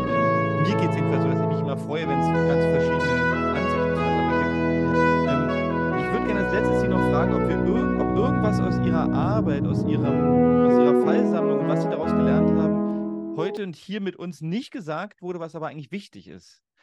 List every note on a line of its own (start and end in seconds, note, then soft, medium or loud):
0.05 1.75 A1 medium
0.05 0.70 C#3 medium
0.05 0.70 E3 medium
0.05 0.72 A3 medium
0.05 0.72 E4 medium
0.05 0.68 C#5 medium
0.70 1.85 C#3 medium
0.70 1.85 E3 medium
0.70 1.99 A3 medium
0.70 1.99 E4 medium
0.70 1.65 A4 medium
2.01 5.90 E2 medium
2.01 3.31 B2 medium
2.01 3.28 E3 medium
2.01 3.17 G#3 medium
2.01 3.17 E4 medium
2.01 2.32 G#4 medium
2.34 2.95 B4 medium
2.99 3.30 B4 medium
3.32 3.94 B2 medium
3.32 3.94 E3 medium
3.32 3.94 G#3 medium
3.32 3.95 E4 medium
3.32 3.54 E5 medium
3.54 3.74 C#5 medium
3.76 3.98 B4 medium
3.97 5.24 B2 medium
3.97 5.24 E3 medium
3.97 5.24 G#3 medium
3.97 5.24 E4 medium
3.97 4.27 G#4 medium
4.28 4.90 B4 medium
4.94 5.25 B4 medium
5.26 5.90 B2 medium
5.26 5.90 E3 medium
5.26 5.90 G#3 medium
5.26 5.90 E4 medium
5.26 5.36 E5 medium
5.48 5.69 C#5 medium
5.71 5.94 B4 medium
5.91 9.66 B1 medium
5.91 6.01 B2 soft
5.91 7.92 B3 medium
5.91 7.92 D#4 medium
5.91 6.24 F#4 medium
5.96 7.93 B2 medium
5.96 7.93 F#3 medium
6.02 6.08 B2 soft
6.09 6.16 B2 soft
6.26 6.90 B4 medium
6.33 6.39 B2 soft
6.40 6.46 B2 soft
6.48 6.53 B2 soft
6.54 6.61 B2 soft
6.62 6.69 B2 soft
6.70 6.77 B2 soft
6.78 6.84 B2 soft
6.85 6.92 B2 soft
6.93 6.99 B2 soft
6.93 7.25 B4 medium
7.01 7.07 B2 soft
7.08 7.14 B2 soft
7.15 7.22 B2 soft
7.23 7.30 B2 soft
7.23 7.50 A4 medium
7.31 7.38 B2 soft
7.39 7.44 B2 soft
7.45 7.52 B2 soft
7.51 7.59 B2 soft
7.51 7.61 B4 medium
7.60 7.67 B2 soft
7.68 7.75 B2 soft
7.74 7.83 B2 soft
7.74 7.95 F#4 medium
7.85 7.91 B2 soft
7.92 7.98 B2 soft
7.92 8.54 D#4 soft
7.96 9.51 B2 soft
7.96 8.07 B2 soft
7.96 9.51 F#3 soft
7.96 8.54 B3 soft
7.96 9.30 F#4 medium
8.08 8.14 B2 soft
8.15 8.20 B2 soft
8.22 8.29 B2 medium
8.30 8.37 B2 medium
8.38 8.45 B2 medium
8.46 8.53 B2 soft
8.54 8.60 B2 medium
8.62 8.68 B2 medium
8.66 8.76 B2 medium
8.66 8.97 B3 soft
8.77 8.84 B2 medium
8.85 8.91 B2 medium
8.92 8.99 B2 medium
9.00 9.06 B2 medium
9.00 9.65 D#4 medium
9.08 9.14 B2 medium
9.15 9.22 B2 medium
9.23 9.29 B2 medium
9.30 9.37 B2 medium
9.38 9.44 B2 medium
9.45 9.53 B2 medium
9.54 9.60 B2 medium
9.61 9.68 B2 medium
9.68 9.76 B2 medium
9.68 9.79 G#3 medium
9.68 10.01 D#4 soft
9.77 9.83 B2 medium
9.82 9.92 B2 medium
9.82 10.03 A3 medium
9.93 10.00 B2 medium
10.03 10.58 E2 medium
10.03 11.04 B3 medium
10.03 10.26 G#4 medium
10.03 10.66 G#4 medium
10.03 10.27 E5 medium
10.70 11.01 F#4 medium
11.03 11.34 G#3 medium
11.03 11.35 E4 medium
11.38 11.58 G#3 medium
11.38 12.00 C#4 medium
11.60 11.80 E3 medium
11.82 11.92 G#3 medium
12.03 12.59 E2 medium
12.03 13.32 G#3 medium
12.03 12.37 B3 medium
12.03 12.26 G#4 medium
12.03 12.26 E5 medium
12.38 12.69 D#4 medium
12.71 13.37 E4 medium
13.37 13.57 G#4 medium